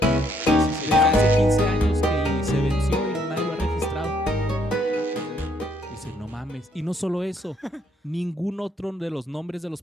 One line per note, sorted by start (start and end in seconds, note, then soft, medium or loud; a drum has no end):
0.02 0.19 C#2 medium
0.02 0.16 G#3 medium
0.02 0.16 B3 loud
0.02 0.17 B3 medium
0.02 0.16 C#4 medium
0.02 0.17 C#4 medium
0.02 0.17 E4 medium
0.02 cowbell loud
0.02 long guiro loud
0.02 claves loud
0.46 0.64 D#2 loud
0.46 0.61 A#3 medium
0.46 0.61 C#4 loud
0.46 0.61 C#4 medium
0.46 0.61 D#4 loud
0.46 0.61 D#4 medium
0.46 0.61 G4 medium
0.46 cowbell loud
0.46 claves loud
0.91 1.08 D#2 medium
0.91 1.06 A#3 loud
0.91 1.05 C#4 loud
0.91 1.06 C#4 medium
0.91 1.05 D#4 medium
0.91 1.06 D#4 loud
0.91 1.06 G4 loud
0.91 cowbell loud
0.91 claves medium
1.13 1.77 G#1 medium
1.13 1.35 D#3 medium
1.13 1.35 G#3 medium
1.13 1.57 B3 medium
1.13 1.35 B3 medium
1.13 1.60 D#4 medium
1.13 1.35 D#4 medium
1.13 1.34 G#4 medium
1.13 cowbell loud
1.36 1.58 B3 soft
1.36 1.58 D#4 soft
1.36 1.57 G#4 medium
1.36 claves medium
1.58 2.02 D#3 medium
1.58 2.02 G#3 medium
1.58 2.03 B3 medium
1.58 2.03 D#4 medium
1.58 2.02 G#4 medium
1.58 2.03 G#4 medium
1.58 cowbell medium
1.81 2.44 D#2 medium
1.81 cowbell medium
2.03 2.92 G4 loud
2.03 2.25 D#5 medium
2.03 muted steel-string acoustic guitar stroke medium
2.03 cowbell loud
2.25 2.46 G3 soft
2.25 2.46 C#4 medium
2.25 2.47 G4 medium
2.25 2.69 A#4 medium
2.25 claves medium
2.46 2.87 C#2 loud
2.46 2.69 D#3 medium
2.46 2.69 G3 medium
2.46 2.69 C#4 medium
2.46 2.68 G4 medium
2.46 cowbell medium
2.69 2.92 G3 soft
2.69 2.92 C#4 medium
2.69 2.91 G4 medium
2.69 3.14 G#4 medium
2.92 3.14 C#3 medium
2.92 3.14 E3 medium
2.92 3.14 G#3 medium
2.92 3.14 B3 medium
2.92 3.13 E4 medium
2.92 3.36 A#4 loud
2.92 cowbell loud
2.92 claves medium
3.14 3.36 G#3 soft
3.14 3.36 B3 soft
3.14 3.36 E4 medium
3.14 3.37 E5 medium
3.36 3.81 C#3 medium
3.36 3.81 E3 medium
3.36 3.81 G#3 medium
3.36 3.81 B3 medium
3.36 3.81 E4 medium
3.36 3.82 G#4 medium
3.36 3.59 G#4 medium
3.36 cowbell medium
3.60 4.23 D#2 loud
3.60 4.03 A#4 medium
3.60 cowbell medium
3.81 4.26 G4 loud
3.81 muted steel-string acoustic guitar stroke medium
3.81 cowbell loud
3.81 claves medium
4.04 4.26 G3 soft
4.04 4.26 C#4 soft
4.04 4.25 G4 medium
4.04 4.26 G4 medium
4.26 4.66 G#1 medium
4.26 4.48 D#3 medium
4.26 4.48 G3 medium
4.26 4.48 C#4 medium
4.26 4.70 D#4 medium
4.26 4.47 G4 medium
4.26 4.47 A#4 loud
4.26 cowbell medium
4.26 claves medium
4.49 4.71 G3 soft
4.49 4.71 C#4 soft
4.49 4.70 G4 medium
4.49 4.55 C#5 loud
4.71 4.93 D#3 medium
4.71 4.93 G#3 medium
4.71 5.14 B3 medium
4.71 4.93 B3 medium
4.71 4.93 D#4 medium
4.71 4.93 G#4 medium
4.71 5.16 B4 loud
4.71 cowbell loud
4.71 long guiro medium
4.94 5.16 B3 soft
4.94 5.16 D#4 medium
4.94 5.15 G#4 medium
4.94 claves medium
5.16 5.60 D#3 medium
5.16 5.60 G#3 medium
5.16 5.60 B3 medium
5.16 5.61 D#4 medium
5.16 5.59 G#4 medium
5.16 5.61 G#4 loud
5.16 5.61 G#4 medium
5.16 cowbell medium
5.16 short guiro medium
5.38 6.01 D#2 loud
5.38 cowbell medium
5.38 short guiro medium
5.60 6.49 G4 loud
5.60 5.82 D#5 medium
5.60 muted steel-string acoustic guitar stroke medium
5.60 cowbell loud
5.60 long guiro medium
5.83 6.04 G3 soft
5.83 6.05 C#4 soft
5.83 6.04 G4 medium
5.83 6.26 A#4 medium
5.83 claves medium
6.05 6.45 C#2 medium
6.05 6.26 D#3 medium
6.05 6.27 G3 medium
6.05 6.27 C#4 medium
6.05 6.26 G4 medium
6.05 cowbell medium
6.05 short guiro medium
6.27 6.49 G3 soft
6.27 6.49 C#4 medium
6.27 6.49 G4 soft
6.27 6.71 G#4 medium
6.27 short guiro medium
6.49 6.71 C#3 medium
6.49 6.71 E3 medium
6.49 6.71 G#3 medium
6.49 6.72 B3 medium
6.49 6.71 E4 medium
6.49 6.91 B4 loud
6.49 cowbell loud
6.49 long guiro medium
6.49 claves medium
6.72 6.94 G#3 soft
6.72 6.94 B3 soft
6.72 6.94 E4 soft
6.72 6.94 E5 medium
6.94 7.38 C#3 medium
6.94 7.38 E3 medium
6.94 7.39 G#3 medium
6.94 7.39 B3 medium
6.94 7.39 E4 medium
6.94 7.16 G#4 medium
6.94 7.17 A#4 loud
6.94 cowbell medium
6.94 short guiro medium
7.17 7.58 D#2 medium
7.17 7.38 G#4 medium
7.17 7.60 A#4 medium
7.17 cowbell medium
7.17 short guiro medium
7.38 7.80 G4 loud
7.38 muted steel-string acoustic guitar stroke medium
7.38 cowbell loud
7.38 high bongo medium
7.38 long guiro medium
7.38 claves medium
7.61 7.82 C#2 medium
7.61 7.82 G3 soft
7.61 7.83 C#4 soft
7.61 7.83 G4 medium
7.61 7.84 G4 medium
7.61 high bongo loud
7.83 8.23 D#2 medium
7.83 8.05 D#3 medium
7.83 8.05 G3 medium
7.83 8.05 C#4 medium
7.83 8.27 D#4 medium
7.83 8.04 G4 medium
7.83 8.25 A#4 medium
7.83 cowbell medium
7.83 low bongo medium
7.83 short guiro medium
7.83 claves medium
8.05 8.28 G3 soft
8.05 8.28 C#4 soft
8.05 8.27 G4 soft
8.05 low bongo loud
8.05 short guiro medium